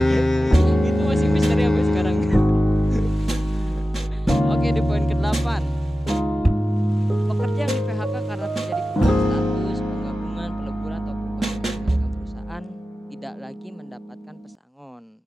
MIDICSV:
0, 0, Header, 1, 5, 480
1, 0, Start_track
1, 0, Key_signature, -4, "major"
1, 0, Tempo, 887574
1, 285, Time_signature, 4, 2, 24, 8
1, 767, Tempo, 933126
1, 1727, Tempo, 995025
1, 2207, Tempo, 1045296
1, 2687, Tempo, 1119403
1, 3167, Tempo, 1217039
1, 3647, Tempo, 1354402
1, 4127, Tempo, 1425178
1, 5992, End_track
2, 0, Start_track
2, 0, Title_t, "Grand piano"
2, 0, Program_c, 0, 0
2, 0, Control_c, 0, 64, 127
2, 0, Note_on_c, 0, 53, 57
2, 0, Note_on_c, 0, 58, 53
2, 0, Note_on_c, 0, 60, 37
2, 0, Note_on_c, 0, 63, 38
2, 0, Note_on_c, 0, 68, 63
2, 0, Note_on_c, 0, 70, 46
2, 268, Note_off_c, 0, 58, 0
2, 270, Note_off_c, 0, 53, 0
2, 273, Note_on_c, 0, 51, 47
2, 276, Note_on_c, 0, 58, 45
2, 283, Note_off_c, 0, 60, 0
2, 289, Note_off_c, 0, 63, 0
2, 289, Note_on_c, 0, 61, 43
2, 292, Control_c, 0, 64, 0
2, 293, Note_off_c, 0, 70, 0
2, 294, Note_on_c, 0, 66, 50
2, 302, Note_off_c, 0, 68, 0
2, 392, Control_c, 0, 64, 127
2, 1227, Note_off_c, 0, 51, 0
2, 1233, Note_off_c, 0, 58, 0
2, 1235, Note_on_c, 0, 51, 50
2, 1236, Note_off_c, 0, 66, 0
2, 1237, Note_on_c, 0, 56, 45
2, 1239, Note_off_c, 0, 61, 0
2, 1240, Note_on_c, 0, 60, 43
2, 1243, Control_c, 0, 64, 0
2, 1243, Note_on_c, 0, 66, 53
2, 1327, Control_c, 0, 64, 127
2, 2201, Note_off_c, 0, 51, 0
2, 2206, Note_off_c, 0, 56, 0
2, 2207, Note_off_c, 0, 60, 0
2, 2208, Note_on_c, 0, 51, 45
2, 2208, Note_on_c, 0, 61, 43
2, 2209, Note_off_c, 0, 66, 0
2, 2210, Note_on_c, 0, 58, 43
2, 2212, Control_c, 0, 64, 0
2, 2213, Note_on_c, 0, 65, 52
2, 2306, Control_c, 0, 64, 127
2, 3004, Note_on_c, 0, 56, 39
2, 3012, Note_off_c, 0, 65, 0
2, 3012, Note_on_c, 0, 63, 36
2, 3019, Note_on_c, 0, 65, 44
2, 3425, Note_on_c, 0, 68, 36
2, 3541, Note_on_c, 0, 70, 40
2, 3565, Note_off_c, 0, 68, 0
2, 3652, Note_on_c, 0, 72, 45
2, 3701, Note_off_c, 0, 70, 0
2, 3777, Note_on_c, 0, 73, 41
2, 3871, Note_off_c, 0, 72, 0
2, 3914, Note_on_c, 0, 75, 41
2, 3977, Note_off_c, 0, 73, 0
2, 4023, Note_on_c, 0, 77, 44
2, 4049, Note_off_c, 0, 75, 0
2, 4107, Note_on_c, 0, 44, 54
2, 4118, Note_on_c, 0, 53, 51
2, 4124, Note_off_c, 0, 56, 0
2, 4124, Note_off_c, 0, 58, 0
2, 4127, Note_off_c, 0, 51, 0
2, 4127, Note_off_c, 0, 61, 0
2, 4128, Note_off_c, 0, 63, 0
2, 4129, Control_c, 0, 64, 0
2, 4130, Note_off_c, 0, 65, 0
2, 4130, Note_on_c, 0, 58, 51
2, 4138, Note_on_c, 0, 60, 52
2, 4149, Note_on_c, 0, 68, 58
2, 4186, Note_off_c, 0, 77, 0
2, 4190, Control_c, 0, 64, 127
2, 5308, Note_off_c, 0, 44, 0
2, 5319, Note_off_c, 0, 53, 0
2, 5329, Note_off_c, 0, 58, 0
2, 5338, Note_off_c, 0, 60, 0
2, 5349, Note_off_c, 0, 68, 0
2, 5992, End_track
3, 0, Start_track
3, 0, Title_t, "Baritone saxophone"
3, 0, Program_c, 1, 67
3, 0, Note_on_c, 1, 48, 88
3, 299, Note_off_c, 1, 48, 0
3, 312, Note_on_c, 1, 44, 76
3, 1718, Note_off_c, 1, 44, 0
3, 5992, End_track
4, 0, Start_track
4, 0, Title_t, "Upright bass"
4, 0, Program_c, 2, 32
4, 0, Note_on_c, 2, 39, 75
4, 261, Note_off_c, 2, 39, 0
4, 282, Note_on_c, 2, 39, 74
4, 1215, Note_off_c, 2, 39, 0
4, 1235, Note_on_c, 2, 32, 70
4, 2185, Note_off_c, 2, 32, 0
4, 2204, Note_on_c, 2, 37, 72
4, 3148, Note_off_c, 2, 37, 0
4, 3169, Note_on_c, 2, 44, 77
4, 4113, Note_off_c, 2, 44, 0
4, 4127, Note_on_c, 2, 32, 74
4, 5313, Note_off_c, 2, 32, 0
4, 5992, End_track
5, 0, Start_track
5, 0, Title_t, "Drums"
5, 287, Note_on_c, 9, 25, 29
5, 287, Note_on_c, 9, 38, 27
5, 341, Note_off_c, 9, 38, 0
5, 768, Note_on_c, 9, 38, 41
5, 768, Note_on_c, 9, 44, 52
5, 819, Note_off_c, 9, 38, 0
5, 819, Note_off_c, 9, 44, 0
5, 1242, Note_off_c, 9, 25, 0
5, 1242, Note_on_c, 9, 25, 27
5, 1725, Note_on_c, 9, 38, 38
5, 1725, Note_on_c, 9, 44, 44
5, 1773, Note_off_c, 9, 38, 0
5, 1773, Note_off_c, 9, 44, 0
5, 2044, Note_on_c, 9, 38, 22
5, 2092, Note_off_c, 9, 38, 0
5, 2203, Note_off_c, 9, 25, 0
5, 2203, Note_on_c, 9, 25, 26
5, 2203, Note_on_c, 9, 38, 26
5, 2249, Note_off_c, 9, 38, 0
5, 2687, Note_on_c, 9, 38, 40
5, 2687, Note_on_c, 9, 44, 51
5, 2730, Note_off_c, 9, 38, 0
5, 2730, Note_off_c, 9, 44, 0
5, 3005, Note_on_c, 9, 38, 23
5, 3048, Note_off_c, 9, 38, 0
5, 3171, Note_off_c, 9, 25, 0
5, 3171, Note_on_c, 9, 25, 30
5, 3652, Note_on_c, 9, 38, 38
5, 3652, Note_on_c, 9, 44, 46
5, 3688, Note_off_c, 9, 38, 0
5, 3688, Note_off_c, 9, 44, 0
5, 3964, Note_on_c, 9, 38, 23
5, 4000, Note_off_c, 9, 38, 0
5, 4129, Note_on_c, 9, 36, 43
5, 4129, Note_on_c, 9, 51, 45
5, 4162, Note_off_c, 9, 36, 0
5, 4163, Note_off_c, 9, 51, 0
5, 4516, Note_off_c, 9, 25, 0
5, 4936, Note_on_c, 9, 38, 43
5, 4970, Note_off_c, 9, 38, 0
5, 5011, Note_on_c, 9, 38, 57
5, 5045, Note_off_c, 9, 38, 0
5, 5090, Note_on_c, 9, 36, 68
5, 5124, Note_off_c, 9, 36, 0
5, 5992, End_track
0, 0, End_of_file